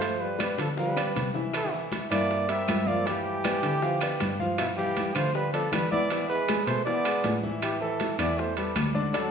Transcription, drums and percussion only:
0.01 high bongo, high conga, high timbale, maracas
0.20 high bongo, high conga
0.39 high bongo, high conga, high timbale, claves, maracas
0.58 high bongo, high conga, high timbale, maracas
0.77 high bongo, high conga, maracas
0.96 low bongo, high conga, high timbale, claves
1.16 low bongo, high conga, high timbale, maracas
1.34 low bongo, maracas
1.54 high bongo, high conga, high timbale, claves, maracas
1.73 high conga, maracas
1.92 high bongo, high conga, high timbale, maracas
2.11 high conga, high timbale, claves, maracas
2.31 high bongo, high conga, maracas
2.49 high conga, high timbale
2.68 high bongo, low bongo, high conga, high timbale, low timbale, claves, maracas
2.87 high conga, maracas
3.06 high bongo, high conga, high timbale, maracas
3.26 high bongo, high conga
3.44 high bongo, high conga, high timbale, claves, maracas
3.63 high conga, high timbale, maracas
3.82 high bongo, high conga, maracas
4.01 high bongo, high conga, high timbale, claves, maracas
4.20 high bongo, low bongo, high conga, high timbale, maracas
4.40 high bongo, high conga, maracas
4.58 high bongo, high conga, high timbale, claves, maracas
4.78 high conga, maracas
4.96 high bongo, high conga, high timbale, maracas
5.15 high conga, high timbale, claves, maracas
5.34 high bongo, high conga, maracas
5.54 high conga, high timbale
5.72 high bongo, low bongo, high conga, high timbale, claves, maracas
5.92 high conga, maracas
6.10 high bongo, high conga, high timbale, maracas
6.30 high bongo, high conga, maracas
6.48 high bongo, high conga, high timbale, claves, maracas
6.67 high conga, high timbale, maracas
6.87 high bongo, high conga, maracas
7.05 high bongo, high conga, high timbale, claves
7.24 high bongo, low bongo, high conga, high timbale, low timbale, maracas
7.43 high bongo, high conga, maracas
7.62 high bongo, high conga, high timbale, claves, maracas
7.82 high conga
8.00 high bongo, high conga, high timbale, maracas
8.19 high conga, high timbale, claves, maracas
8.38 high bongo, high conga, maracas
8.57 high conga, high timbale
8.75 high bongo, low bongo, high conga, high timbale, claves, maracas
8.95 high conga, maracas
9.13 high bongo, high conga, high timbale, maracas

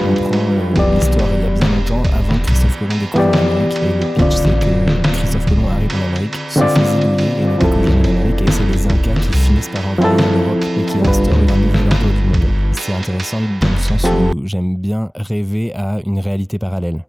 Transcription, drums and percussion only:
0.16 ride
0.33 ride
0.76 kick, ride
1.02 snare
1.19 ride
1.61 snare, ride
1.87 ride
2.04 kick, ride
2.31 snare
2.47 ride
2.90 ride
3.16 ride
3.33 snare, ride
3.76 ride
4.02 ride
4.19 kick, ride
4.45 snare
4.61 ride
4.88 snare
5.04 snare, ride
5.47 kick, ride
5.90 ride
6.16 ride
6.33 ride
6.76 snare, ride
7.01 ride
7.18 ride
7.61 kick, ride
7.87 snare
8.04 ride
8.47 snare, ride
8.73 ride
8.90 kick, ride
9.16 snare
9.33 ride
9.76 ride
10.02 ride
10.18 snare, ride
10.61 ride
10.88 ride
11.04 kick, ride
11.32 snare
11.48 ride
11.74 snare
11.91 snare, ride
12.33 kick, ride
12.77 ride
13.03 ride
13.20 ride
13.62 snare, ride
13.88 ride
14.05 ride

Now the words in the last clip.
On prend euh, l'histoire il y a bien longtemps, avant que Christophe Colomb découvre l'Amérique. Et le pitch, c'est que Christophe Colomb arrive en Amérique, se fait zigouiller et ne découvre jamais l'Amérique. Et c'est les Incas qui finissent par envahir l'Europe et qui instaurent un nouvel ordre du monde. C'est intéressant dans le sens où j'aime bien rêver à une réalité parallèle.